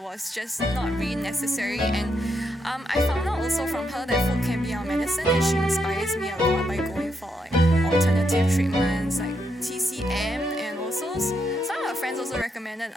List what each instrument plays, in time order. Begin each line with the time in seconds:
0.60 double bass section B1, cello section B3, viola section D5, violin section F#5
0.80 cello section E4
1.00 cello section D4
1.40 cello section C#4
1.59 cello section B3
1.78 double bass section C#2, cello section A#3, viola section C#5, violin section E5 F#5
2.95 double bass section D2, cello section D4, viola section B4, violin section D5 F#5
3.15 cello section F#4
3.34 cello section E4
3.72 cello section D4
3.91 cello section C#4
4.10 double bass section B1, cello section B3, viola section B4, violin section D5 F#5
4.87 cello section D4
5.06 cello section F#4
5.24 double bass section E2, cello section G4, viola section B4, violin section B4 E5
6.00 cello section A4
6.20 cello section G4
6.38 double bass section D2, cello section F#4, viola section B4, violin section B4 F#5
6.58 cello section F#4
6.77 cello section E4
6.96 cello section D4
7.52 double bass section E2, cello section B3, viola section B4, violin section B4 G5
7.72 cello section E4
7.91 double bass section F#2, cello section D4, viola section B4, violin section B4 F#5
8.30 double bass section F#2, cello section C#4, viola section A#4, violin section E5 F#5
8.73 double bass section B1, cello section C#4, viola section B4, violin section D5 F#5
9.15 cello section B3, viola section D4
9.37 viola section G4
9.59 viola section F#4
9.99 double bass section B1, cello section B2, violin section B3 B4, viola section D4
10.18 violin section D4 E5
10.38 violin section F#4 D5
10.58 violin section D4
10.77 violin section B3 C#5, viola section F#4
10.96 violin section D4 B4
11.16 double bass section C#2, cello section C#3, violin section A#3 A#4
11.36 violin section C#4
11.56 viola section E4, violin section E4
11.76 violin section F#4
11.95 violin section E4, viola section F#4
12.14 violin section C#4
12.33 double bass section D2, cello section D3, violin section B3 D5, viola section F#4